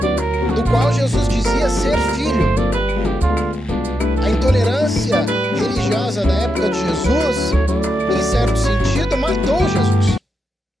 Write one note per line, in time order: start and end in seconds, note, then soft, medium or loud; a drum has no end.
0.00 0.60 D2 medium
0.00 0.19 B3 medium
0.00 0.17 C#4 medium
0.00 0.17 E4 medium
0.00 0.18 F#4 medium
0.00 0.20 D5 loud
0.00 high bongo soft
0.00 high conga medium
0.00 short guiro medium
0.00 maracas medium
0.17 0.51 F#3 medium
0.17 0.51 A#4 loud
0.17 high bongo medium
0.17 high conga soft
0.17 long guiro medium
0.17 maracas medium
0.33 high bongo soft
0.33 high conga soft
0.33 claves medium
0.33 maracas soft
0.41 0.63 A#3 medium
0.41 0.64 C4 medium
0.41 0.64 F#4 medium
0.49 0.65 D3 medium
0.49 0.66 F#4 medium
0.49 high bongo medium
0.49 high conga medium
0.49 short guiro medium
0.49 maracas soft
0.65 1.10 A#1 loud
0.65 0.95 D3 medium
0.65 0.95 F4 loud
0.65 high conga soft
0.65 short guiro medium
0.65 maracas medium
0.73 1.01 A#3 medium
0.73 1.01 C4 medium
0.73 1.01 D4 medium
0.81 high bongo medium
0.81 high conga soft
0.81 long guiro medium
0.81 claves medium
0.81 maracas medium
0.98 high conga soft
0.98 maracas soft
1.12 1.87 G1 medium
1.12 1.43 A#2 medium
1.12 1.35 A#3 medium
1.12 1.35 C4 medium
1.12 1.43 D4 medium
1.12 1.36 F#4 medium
1.12 high bongo soft
1.12 low bongo medium
1.12 short guiro medium
1.12 maracas soft
1.29 high bongo soft
1.29 high conga medium
1.29 short guiro medium
1.29 maracas medium
1.45 1.60 G3 medium
1.45 1.73 A#3 medium
1.45 1.73 C4 medium
1.45 1.73 F4 medium
1.45 1.73 A4 medium
1.45 1.60 A#4 loud
1.45 high bongo medium
1.45 high conga soft
1.45 long guiro medium
1.45 claves medium
1.45 maracas medium
1.60 1.90 F3 medium
1.60 1.91 A4 medium
1.60 high bongo soft
1.60 high conga soft
1.60 maracas soft
1.77 high bongo medium
1.77 high conga loud
1.77 short guiro medium
1.77 maracas soft
1.84 2.12 A#3 medium
1.84 2.13 C4 medium
1.84 2.13 F4 medium
1.84 2.13 A4 medium
1.92 2.38 D2 medium
1.92 2.16 G3 medium
1.92 2.16 A#4 loud
1.92 short guiro medium
1.92 claves medium
1.92 maracas medium
2.08 high bongo medium
2.08 high conga soft
2.08 long guiro medium
2.08 maracas medium
2.17 2.26 G3 medium
2.17 2.26 A#4 medium
2.24 2.59 A3 medium
2.24 2.47 A#3 medium
2.24 2.47 C4 medium
2.24 2.47 F4 medium
2.24 2.47 A#4 medium
2.24 2.59 C5 loud
2.24 high conga soft
2.24 maracas soft
2.40 3.15 G1 medium
2.40 high bongo soft
2.40 low bongo medium
2.40 high conga medium
2.40 short guiro medium
2.40 claves medium
2.40 maracas soft
2.56 2.73 A#3 medium
2.56 2.72 A#3 medium
2.56 2.73 C4 medium
2.56 2.73 F4 medium
2.56 2.73 A4 medium
2.56 2.72 D5 loud
2.56 high bongo soft
2.56 high conga medium
2.56 short guiro medium
2.56 maracas medium
2.72 3.06 G3 medium
2.72 3.07 B4 loud
2.72 high bongo medium
2.72 long guiro medium
2.72 maracas medium
2.89 high bongo soft
2.89 high conga soft
2.89 claves medium
2.89 maracas soft
2.96 3.19 G#3 medium
2.96 3.19 B3 medium
2.96 3.19 F4 medium
3.05 3.20 D3 medium
3.05 3.21 G4 medium
3.05 high bongo medium
3.05 high conga medium
3.05 short guiro medium
3.05 maracas soft
3.21 3.65 D2 loud
3.21 3.51 D3 medium
3.21 3.51 F4 medium
3.21 high conga soft
3.21 short guiro medium
3.21 maracas medium
3.29 3.57 G#3 medium
3.29 3.57 B3 medium
3.29 3.57 F4 medium
3.37 high bongo medium
3.37 high conga soft
3.37 long guiro medium
3.37 claves medium
3.37 maracas medium
3.53 high conga soft
3.53 maracas soft
3.68 4.43 C2 medium
3.68 4.02 B2 medium
3.68 3.91 G#3 medium
3.68 3.91 B3 medium
3.68 4.02 D4 medium
3.68 3.91 F4 medium
3.68 high bongo soft
3.68 low bongo medium
3.68 short guiro medium
3.68 maracas soft
3.85 high bongo soft
3.85 short guiro medium
3.85 maracas medium
4.00 4.16 G3 medium
4.00 4.28 A3 medium
4.00 4.28 D4 medium
4.00 4.29 E4 medium
4.00 4.17 B4 loud
4.00 high bongo medium
4.00 high conga soft
4.00 long guiro medium
4.00 claves medium
4.00 maracas medium
4.16 4.50 E3 medium
4.16 4.50 A4 medium
4.16 high bongo soft
4.16 high conga soft
4.16 maracas soft
4.32 high bongo medium
4.32 high conga medium
4.32 short guiro medium
4.32 maracas soft
4.40 4.68 A3 medium
4.40 4.68 D4 medium
4.40 4.69 E4 medium
4.48 4.93 G2 loud
4.48 4.80 G3 medium
4.48 4.81 B4 medium
4.48 short guiro medium
4.48 claves medium
4.48 maracas medium
4.64 high bongo medium
4.64 high conga soft
4.64 long guiro medium
4.64 maracas medium
4.80 5.02 A3 medium
4.80 5.03 D4 medium
4.80 5.03 E4 medium
4.80 high conga soft
4.80 maracas soft
4.95 5.71 A2 medium
4.95 high bongo soft
4.95 low bongo medium
4.95 high conga medium
4.95 short guiro medium
4.95 claves medium
4.95 maracas soft
5.11 5.28 A3 medium
5.11 5.20 B3 medium
5.11 5.28 D4 medium
5.11 5.28 E4 medium
5.11 5.19 D5 loud
5.11 high bongo soft
5.11 high conga medium
5.11 short guiro medium
5.11 maracas medium
5.27 5.62 G3 medium
5.27 5.61 B4 loud
5.27 high bongo medium
5.27 high conga soft
5.27 long guiro medium
5.27 maracas medium
5.44 high bongo soft
5.44 high conga soft
5.44 claves medium
5.44 maracas soft
5.51 5.74 G3 medium
5.51 5.75 B3 medium
5.51 5.75 C#4 medium
5.60 5.75 E3 medium
5.60 5.75 G4 loud
5.60 high bongo medium
5.60 high conga medium
5.60 short guiro medium
5.60 maracas soft
5.75 6.21 A2 medium
5.75 6.06 C#3 medium
5.75 6.06 F#4 medium
5.75 high conga soft
5.75 short guiro medium
5.75 maracas medium
5.83 6.12 G3 medium
5.83 6.12 B3 medium
5.83 6.12 C#4 medium
5.91 high bongo medium
5.91 high conga soft
5.91 long guiro medium
5.91 claves medium
5.91 maracas medium
6.08 high conga soft
6.08 maracas soft
6.24 6.98 D2 medium
6.24 6.58 C#3 medium
6.24 6.46 G3 medium
6.24 6.46 B3 medium
6.24 6.47 C#4 medium
6.24 6.58 E4 medium
6.24 high bongo soft
6.24 low bongo medium
6.24 short guiro medium
6.24 maracas soft
6.40 high bongo soft
6.40 short guiro medium
6.40 maracas medium
6.55 6.84 F#3 medium
6.55 6.72 F#3 medium
6.55 6.84 C#4 medium
6.55 6.84 E4 medium
6.55 6.74 B4 loud
6.55 high bongo medium
6.55 high conga soft
6.55 long guiro medium
6.55 claves medium
6.55 maracas medium
6.72 7.03 F#3 medium
6.72 7.04 A4 medium
6.72 high bongo soft
6.72 high conga soft
6.72 maracas soft
6.88 high bongo medium
6.88 high conga medium
6.88 short guiro medium
6.88 maracas soft
6.95 7.24 F#3 medium
6.95 7.24 C#4 medium
6.95 7.24 E4 medium
7.04 7.49 D2 loud
7.04 7.54 F#3 medium
7.04 7.54 B4 loud
7.04 short guiro medium
7.04 claves medium
7.04 maracas medium
7.20 high bongo medium
7.20 high conga soft
7.20 long guiro medium
7.20 maracas medium
7.36 7.58 F#3 medium
7.36 7.59 C#4 medium
7.36 7.59 E4 medium
7.36 high conga soft
7.36 maracas soft
7.52 8.27 D2 medium
7.52 7.67 A3 medium
7.52 7.68 C#5 medium
7.52 high bongo soft
7.52 low bongo medium
7.52 high conga medium
7.52 short guiro medium
7.52 claves medium
7.52 maracas soft
7.67 7.96 F#3 medium
7.67 8.75 A3 medium
7.67 7.96 C#4 medium
7.67 7.96 E4 medium
7.67 8.60 D5 medium
7.67 high bongo soft
7.67 high conga medium
7.67 short guiro medium
7.67 maracas medium
7.83 high bongo medium
7.83 high conga soft
7.83 long guiro medium
7.83 maracas medium
7.99 high bongo soft
7.99 high conga soft
7.99 claves medium
7.99 maracas soft
8.08 8.30 F#3 medium
8.08 8.30 C#4 medium
8.08 8.31 F#4 loud
8.16 high bongo medium
8.16 high conga medium
8.16 short guiro medium
8.16 maracas soft
8.31 8.77 A1 loud
8.31 high conga soft
8.31 short guiro medium
8.31 maracas medium
8.40 8.68 F#3 medium
8.40 8.68 C#4 medium
8.40 8.68 E4 medium
8.47 high bongo medium
8.47 high conga soft
8.47 long guiro medium
8.47 claves medium
8.47 maracas medium
8.63 8.94 C#5 loud
8.63 high bongo loud
8.63 high conga soft
8.63 maracas soft
8.79 9.54 G1 medium
8.79 9.02 F#3 medium
8.79 9.02 C#4 medium
8.79 9.02 E4 medium
8.79 high conga soft
8.79 short guiro medium
8.79 maracas soft
8.85 low bongo medium
8.95 9.56 B4 loud
8.95 low bongo loud
8.95 short guiro medium
8.95 maracas medium
9.12 high bongo medium
9.12 high conga soft
9.12 long guiro medium
9.12 claves medium
9.12 maracas medium
9.27 9.50 A3 medium
9.27 9.50 B3 medium
9.27 9.50 E4 medium
9.27 9.50 F#4 medium
9.27 high bongo soft
9.27 high conga soft
9.27 maracas medium
9.43 high bongo medium
9.43 high conga medium
9.43 short guiro medium
9.43 maracas medium
9.59 10.04 G2 loud
9.59 9.71 A3 medium
9.59 9.71 B3 medium
9.59 9.71 E4 medium
9.59 9.71 F#4 medium
9.59 10.09 G4 loud
9.59 high conga soft
9.59 low conga medium
9.59 short guiro medium
9.59 claves medium
9.59 maracas soft
9.75 10.15 A3 medium
9.75 10.15 B3 medium
9.75 10.15 E4 medium
9.75 10.15 F#5 medium
9.75 high bongo medium
9.75 high conga soft
9.75 low conga medium
9.75 long guiro medium
9.75 maracas medium
9.91 high bongo soft
9.91 high conga soft
9.91 maracas medium
10.07 10.18 B1 medium
10.07 10.18 F#4 medium
10.07 high bongo soft
10.07 low bongo medium
10.07 high conga medium
10.07 short guiro medium
10.07 claves medium
10.07 maracas medium